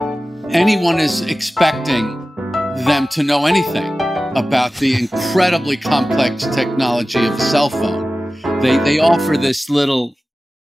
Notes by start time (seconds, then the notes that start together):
Already playing: B2 A3 D4 A4 D5 F#5 A5
0.43 B2 A3 D4
0.60 A4 D5 F#5 A5
0.92 F#4 C#5 D5 F#5
1.08 A2 G3 C4
1.57 E5 A5 C6 E6
1.72 D3 F#3 C4
1.89 B4 B5
2.37 G2 F#3 B3
2.54 E5 E6
2.86 C#5 G5 A5 C#6
3.51 A4 A5
3.66 E3 G3 D4
4.00 G4 D5 E5 G5
4.15 F#4 B4 D5 F#5
4.31 A2 G3 C#4
5.12 A2 F#3 B3 C#4 E4
5.20 A2 F#3 B3 C#4 E4
5.85 A2 F#3 B3 C#4 F#4
6.09 A2 F#3 B3 C#4 E4
6.42 C#3 A3 B3 E4 F4
6.50 C#3 A3 B3 E4 F4
7.14 C#3 A3 B3 E4 G4
7.39 C#3 A3 B3 E4 G4
7.71 F#2 A3 C#4 E4 G#4
7.79 F#2 A3 C#4 E4 A4
8.44 F#2 A3 C#4 E4 G#4
8.68 F#2 A3 C#4 E4 B4
9.01 G2 B3 D4 F4 G#4
9.08 G2 B3 D4 F4 B4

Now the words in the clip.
anyone is expecting them to know anything about the incredibly complex technology of a cell phone. They they offer this little